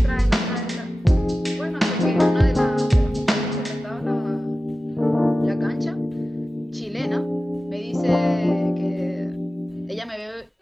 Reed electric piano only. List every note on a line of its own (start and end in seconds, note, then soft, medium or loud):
0.00 1.05 F3 medium
0.00 1.08 A#3 medium
0.00 1.07 C4 medium
0.00 0.24 G4 medium
0.00 1.09 A4 medium
1.05 1.69 F3 medium
1.05 1.70 C4 medium
1.05 1.71 D#4 medium
1.11 1.16 G4 medium
1.17 1.75 G#4 medium
1.99 2.11 F3 medium
1.99 2.12 C4 medium
1.99 2.13 D#4 medium
2.05 2.14 G4 medium
2.16 2.54 F3 medium
2.16 2.55 C4 medium
2.16 2.56 D#4 medium
2.22 2.57 G#4 medium
2.52 3.73 D3 medium
2.52 3.74 A#3 medium
2.52 3.75 C4 medium
2.58 3.76 G#4 medium
4.01 4.65 D#3 medium
4.01 4.66 A#3 medium
4.01 4.67 D4 medium
4.06 4.68 G4 medium
4.97 5.08 D#3 medium
4.97 5.09 A#3 medium
4.97 5.10 D4 medium
5.02 5.11 A4 medium
5.13 6.13 D#3 medium
5.13 6.15 A#3 medium
5.17 6.16 D4 medium
5.17 6.16 F4 medium
6.99 7.07 D#3 soft
6.99 7.63 C4 medium
6.99 7.64 D4 medium
7.04 7.65 F3 medium
7.04 7.65 G#4 medium
7.93 8.04 F3 medium
7.93 8.05 C4 medium
7.97 8.06 D4 medium
7.97 8.07 F4 medium
8.09 8.43 F3 medium
8.09 8.48 C4 medium
8.13 8.47 D4 medium
8.13 8.50 F4 medium
8.45 9.66 F3 medium
8.45 9.67 B3 medium
8.45 9.68 D4 medium
8.51 9.69 G4 medium